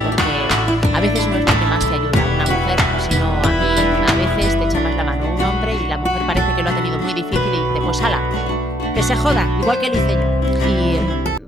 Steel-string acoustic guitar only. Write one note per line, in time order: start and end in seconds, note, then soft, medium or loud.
0.00 0.11 G4 loud
0.12 0.18 G4 medium
0.18 0.63 F#4 loud
0.68 0.73 E4 medium
0.84 1.50 D4 loud
1.51 2.10 A4 loud
2.16 2.45 G4 medium
2.50 3.09 F#4 medium
3.44 4.09 E4 loud
3.78 4.07 D4 medium
4.10 4.74 E4 medium
4.75 5.41 D4 medium
5.40 6.04 F#4 medium
6.05 6.35 F#4 medium
6.37 7.35 A4 loud
7.36 9.26 B4 medium
9.62 11.25 C5 medium
11.26 11.38 A4 medium